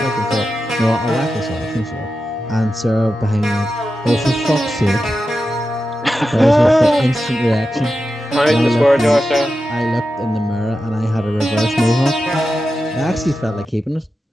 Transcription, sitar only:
Already playing: A#3
0.31 C4
0.69 A#3
1.08 D#3
3.43 A#3
3.86 G#3
4.06 C#4
4.25 D#4
4.45 C#4
4.55 C#4
4.66 C4
4.86 A#3
5.03 G#3
5.28 A#3
6.82 C#4
6.91 C4
7.15 A#3
7.84 C4
8.31 C#4
8.46 D#4
8.99 F4
9.34 D#4
11.40 C#4
11.57 D#4
11.78 F4
12.06 D#4
12.26 F3
12.33 D#3

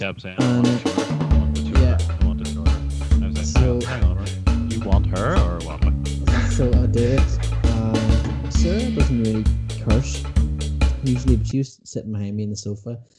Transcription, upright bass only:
1.31 D2
1.76 E2
2.22 D2
2.66 C#2
3.12 D2
3.57 E2
4.02 F#2
4.47 F#1
4.93 G1
5.37 B1
5.83 C#2
6.28 F#1
6.73 G1
7.19 A1
7.64 G1
8.09 C#2
8.55 D2
9.01 B1
9.46 A1
9.91 C#2
10.37 D2
10.82 B1
11.28 A1

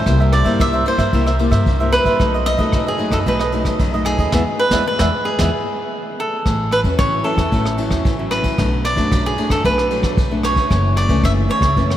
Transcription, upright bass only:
0.06 C2
0.45 G2
0.60 C2
0.98 G2
1.13 C2
1.51 G2
1.66 C2
2.04 A#1
2.20 B1
2.58 F#2
2.73 B1
3.10 F#2
3.27 B1
3.64 F#2
3.80 B1
4.17 D#2
4.33 E2
4.70 E2
5.00 E2
5.39 E2
6.46 A1
6.83 E2
6.99 A1
7.37 E2
7.53 A1
7.90 E2
8.05 A1
8.42 F#2
8.58 B1
8.96 F#2
9.12 B1
9.49 F#2
9.65 B1
10.02 F#2
10.17 B1
10.55 F#2
10.71 F#1
11.08 C#2
11.24 F#1
11.61 C#2
11.77 F#1

